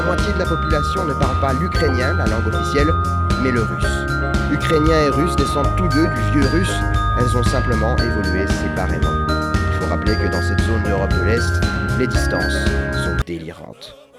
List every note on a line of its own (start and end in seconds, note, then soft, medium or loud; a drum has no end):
0.00 0.14 D#2 medium
0.00 0.41 D#3 soft
0.00 1.73 D#3 medium
0.00 1.73 G3 medium
0.00 1.73 A#3 medium
0.00 0.05 D#4 medium
0.00 0.05 G4 medium
0.00 1.73 G4 medium
0.00 0.06 A#4 medium
0.00 0.07 D#5 medium
0.00 0.43 F6 medium
0.05 0.88 D#4 medium
0.05 0.89 G4 medium
0.05 0.89 A#4 medium
0.05 0.89 D#5 medium
0.18 0.40 D#2 medium
0.18 kick medium
0.18 snare medium
0.18 clap medium
0.18 closed hi-hat medium
0.45 0.66 C#2 medium
0.45 0.65 D#6 medium
0.45 closed hi-hat medium
0.65 0.71 F6 medium
0.70 0.92 D#2 medium
0.70 1.23 D#6 medium
0.70 kick medium
0.70 closed hi-hat medium
0.96 1.18 D#2 medium
0.96 1.68 D#4 medium
0.96 1.68 G4 medium
0.96 1.68 A#4 medium
0.96 1.69 C5 medium
0.96 closed hi-hat medium
1.10 closed hi-hat soft
1.22 1.44 F2 medium
1.22 1.77 D#6 medium
1.22 kick loud
1.22 snare loud
1.22 clap medium
1.22 closed hi-hat medium
1.49 1.70 E2 medium
1.49 snare soft
1.49 closed hi-hat medium
1.73 1.96 F2 medium
1.73 3.80 C3 medium
1.73 3.80 F3 medium
1.73 7.94 G#3 medium
1.73 1.85 F4 medium
1.73 3.81 F4 medium
1.73 1.86 G#4 medium
1.73 1.86 C5 medium
1.73 1.87 F5 medium
1.73 2.02 G6 medium
1.73 kick medium
1.73 closed hi-hat medium
1.87 2.47 F4 medium
1.87 2.47 G#4 medium
1.87 2.47 C5 medium
1.87 2.48 G5 medium
2.00 2.22 F2 medium
2.00 2.55 F6 medium
2.00 closed hi-hat medium
2.26 2.48 F2 medium
2.26 kick medium
2.26 snare medium
2.26 clap medium
2.26 closed hi-hat medium
2.52 2.74 D#2 medium
2.52 3.47 F4 medium
2.52 3.48 G#4 medium
2.52 3.48 C5 medium
2.52 3.48 F5 medium
2.52 2.79 D#6 medium
2.52 closed hi-hat medium
2.65 closed hi-hat soft
2.79 3.00 F2 medium
2.79 3.33 D#6 medium
2.79 kick medium
2.79 closed hi-hat medium
3.05 3.26 F2 medium
3.05 closed hi-hat medium
3.30 3.52 G2 medium
3.30 3.85 F6 medium
3.30 kick loud
3.30 snare loud
3.30 clap medium
3.30 closed hi-hat medium
3.56 3.78 C2 medium
3.56 snare soft
3.56 closed hi-hat medium
3.81 4.04 C#2 medium
3.81 5.62 C#3 medium
3.81 4.56 C#3 medium
3.81 5.62 F3 medium
3.81 5.62 D#4 medium
3.81 4.18 F4 medium
3.81 4.18 G#4 medium
3.81 4.18 C#5 medium
3.81 4.19 D#5 medium
3.81 4.10 G6 medium
3.81 kick medium
3.81 closed hi-hat medium
4.08 4.30 C#2 medium
4.08 4.63 F6 medium
4.08 closed hi-hat medium
4.21 5.04 F4 medium
4.21 5.05 G#4 medium
4.21 5.05 C#5 medium
4.21 5.05 F5 medium
4.34 4.56 C#2 medium
4.34 kick medium
4.34 snare medium
4.34 clap medium
4.34 closed hi-hat medium
4.60 4.82 C2 medium
4.60 4.87 D#6 medium
4.60 closed hi-hat medium
4.73 closed hi-hat soft
4.73 floor tom medium
4.86 5.08 C#2 medium
4.86 5.39 D#6 medium
4.86 kick medium
4.86 closed hi-hat medium
5.11 5.34 C#2 medium
5.11 5.64 F4 medium
5.11 5.62 G#4 medium
5.11 5.64 C#5 medium
5.11 5.65 F5 medium
5.11 closed hi-hat medium
5.38 5.60 D#2 medium
5.38 5.93 D#6 medium
5.38 kick loud
5.38 snare loud
5.38 clap medium
5.38 closed hi-hat medium
5.51 floor tom medium
5.63 6.07 G#1 medium
5.63 6.38 G#2 medium
5.63 7.96 C3 medium
5.63 7.96 D#3 medium
5.63 5.99 D#4 medium
5.63 7.96 D#4 medium
5.63 6.00 G#4 medium
5.63 6.00 C5 medium
5.63 6.00 D#5 medium
5.63 kick medium
5.63 closed hi-hat medium
5.91 6.45 G6 medium
5.91 closed hi-hat medium
6.02 6.62 D#4 medium
6.02 6.63 G#4 medium
6.02 6.63 C5 medium
6.02 6.63 D#5 medium
6.16 6.38 G#1 medium
6.16 closed hi-hat medium
6.42 6.64 G#1 medium
6.42 6.97 G#6 medium
6.42 kick medium
6.42 snare loud
6.42 clap medium
6.42 closed hi-hat medium
6.67 7.63 D#4 medium
6.67 7.63 G#4 medium
6.67 7.64 C5 medium
6.67 7.64 F5 medium
6.67 closed hi-hat medium
6.81 closed hi-hat soft
6.81 floor tom medium
6.94 7.16 G#1 medium
6.94 7.49 D#6 medium
6.94 kick medium
6.94 closed hi-hat medium
7.20 7.42 G#1 medium
7.20 closed hi-hat medium
7.20 floor tom medium
7.33 closed hi-hat medium
7.46 7.68 G#1 medium
7.46 8.00 G#6 medium
7.46 kick medium
7.46 snare loud
7.46 clap medium
7.46 closed hi-hat medium
7.59 floor tom medium
7.72 7.94 D2 medium
7.72 snare soft
7.72 closed hi-hat medium
7.97 8.20 D#2 medium
7.97 8.24 D#3 medium
7.97 8.72 D#3 medium
7.97 10.04 D#3 medium
7.97 10.04 G3 medium
7.97 10.04 A#3 medium
7.97 8.24 A#3 medium
7.97 8.33 D#4 medium
7.97 8.24 D#4 medium
7.97 8.34 G4 medium
7.97 10.04 G4 medium
7.97 8.22 G4 medium
7.97 8.34 A#4 medium
7.97 8.35 D#5 medium
7.97 8.24 G6 medium
7.97 kick medium
7.97 closed hi-hat medium
8.23 8.45 D#2 medium
8.23 8.49 A#3 soft
8.23 8.51 D#4 soft
8.23 8.50 G4 soft
8.23 8.73 G6 medium
8.23 closed hi-hat medium
8.36 9.20 D#4 medium
8.36 9.20 G4 medium
8.36 9.21 A#4 medium
8.36 9.21 D#5 medium
8.49 8.72 D#2 medium
8.49 8.76 D#3 medium
8.49 8.76 A#3 medium
8.49 8.76 D#4 medium
8.49 8.74 G4 medium
8.49 kick loud
8.49 snare loud
8.49 clap medium
8.49 closed hi-hat medium
8.75 8.97 C#2 medium
8.75 9.01 A#3 soft
8.75 9.02 D#4 soft
8.75 9.02 G4 medium
8.75 closed hi-hat medium
8.89 closed hi-hat soft
8.89 floor tom medium
9.01 9.24 D#2 medium
9.01 9.28 D#3 medium
9.01 9.28 A#3 medium
9.01 9.28 D#4 medium
9.01 9.26 G4 medium
9.01 9.27 D#6 medium
9.01 kick medium
9.01 closed hi-hat medium
9.27 9.49 D#2 medium
9.27 9.53 A#3 soft
9.27 10.00 D#4 medium
9.27 9.54 D#4 soft
9.27 9.54 G4 medium
9.27 10.00 G4 medium
9.27 10.00 A#4 medium
9.27 10.00 D#5 medium
9.27 9.55 F6 medium
9.27 closed hi-hat medium
9.42 closed hi-hat medium
9.53 9.76 F2 medium
9.53 9.80 D#3 medium
9.53 9.81 A#3 medium
9.53 9.80 D#4 medium
9.53 9.78 G4 medium
9.53 10.03 A#6 medium
9.53 kick loud
9.53 snare loud
9.53 clap medium
9.53 closed hi-hat medium
9.68 floor tom medium
9.80 10.01 E2 medium
9.80 10.07 A#3 soft
9.80 10.07 D#4 soft
9.80 10.06 G4 medium
9.80 snare soft
9.80 closed hi-hat medium
10.06 10.32 F2 medium
10.06 10.28 F2 medium
10.06 12.13 C3 medium
10.06 10.32 C3 medium
10.06 12.13 F3 medium
10.06 10.33 F3 medium
10.06 13.22 G#3 medium
10.06 10.32 G#3 medium
10.06 10.31 C4 medium
10.06 10.17 F4 medium
10.06 12.13 F4 medium
10.06 10.17 G#4 medium
10.06 10.30 G#4 medium
10.06 10.18 C5 medium
10.06 10.19 F5 medium
10.06 10.33 G#6 medium
10.06 kick medium
10.06 closed hi-hat medium
10.18 10.79 F4 medium
10.18 10.79 G#4 medium
10.18 10.79 C5 medium
10.18 10.79 F5 medium
10.31 10.54 F2 medium
10.31 10.56 F3 soft
10.31 10.58 G#3 soft
10.31 10.59 C4 soft
10.31 10.58 G#4 medium
10.31 10.82 G#6 medium
10.31 closed hi-hat medium
10.57 10.80 F2 medium
10.57 10.84 F3 medium
10.57 10.84 G#3 medium
10.57 10.83 C4 medium
10.57 10.82 G#4 medium
10.57 kick medium
10.57 snare medium
10.57 clap medium
10.57 closed hi-hat medium
10.83 11.06 D#2 medium
10.83 11.09 F3 soft
10.83 11.10 G#3 soft
10.83 11.10 C4 soft
10.83 11.79 F4 medium
10.83 11.10 G#4 medium
10.83 11.80 G#4 medium
10.83 11.80 C5 medium
10.83 11.80 F5 medium
10.83 closed hi-hat medium
10.98 floor tom medium
11.10 11.36 F2 medium
11.10 11.32 F2 medium
11.10 11.36 C3 medium
11.10 11.37 F3 medium
11.10 11.37 G#3 medium
11.10 11.35 C4 medium
11.10 11.34 G#4 medium
11.10 11.38 F6 medium
11.10 kick medium
11.10 closed hi-hat medium
11.35 11.58 F2 medium
11.35 11.61 F3 soft
11.35 11.62 G#3 soft
11.35 11.63 C4 medium
11.35 11.62 G#4 medium
11.35 11.64 G6 medium
11.35 closed hi-hat medium
11.35 floor tom medium
11.49 closed hi-hat medium
11.62 11.84 G2 medium
11.62 11.88 F3 medium
11.62 11.89 G#3 medium
11.62 11.88 C4 medium
11.62 11.87 G#4 medium
11.62 12.17 F6 medium
11.62 kick loud
11.62 snare loud
11.62 clap medium
11.62 closed hi-hat medium
11.76 floor tom medium
11.88 12.10 C2 medium
11.88 12.13 F3 soft
11.88 12.14 G#3 soft
11.88 12.15 C4 medium
11.88 12.14 G#4 medium
11.88 snare soft
11.88 closed hi-hat medium
12.14 12.36 C#2 medium
12.14 12.40 C#3 medium
12.14 12.89 C#3 medium
12.14 13.22 C#3 medium
12.14 12.41 F3 medium
12.14 13.22 F3 medium
12.14 12.41 G#3 medium
12.14 13.22 D#4 medium
12.14 12.40 D#4 medium
12.14 12.50 F4 medium
12.14 12.50 G#4 medium
12.14 12.39 G#4 medium
12.14 12.51 C#5 medium
12.14 12.51 D#5 medium
12.14 12.34 G#6 loud
12.14 kick loud
12.14 closed hi-hat medium
12.35 12.42 G#6 medium
12.40 12.63 C#2 medium
12.40 12.66 G#3 soft
12.40 12.67 D#4 medium
12.40 12.66 G#4 medium
12.40 12.95 G6 loud
12.40 closed hi-hat medium
12.53 13.22 F4 medium
12.53 13.22 G#4 medium
12.53 13.22 C#5 medium
12.53 13.22 D#5 medium
12.66 12.88 C#2 medium
12.66 12.92 F3 medium
12.66 12.93 G#3 medium
12.66 12.92 D#4 medium
12.66 12.91 G#4 medium
12.66 kick loud
12.66 snare loud
12.66 clap medium
12.66 closed hi-hat medium
12.92 13.14 C2 medium
12.92 13.19 G#3 soft
12.92 13.19 D#4 medium
12.92 13.18 G#4 medium
12.92 13.18 F6 medium
12.92 closed hi-hat medium
13.05 closed hi-hat soft
13.05 floor tom medium
13.18 13.22 C#3 medium
13.18 closed hi-hat medium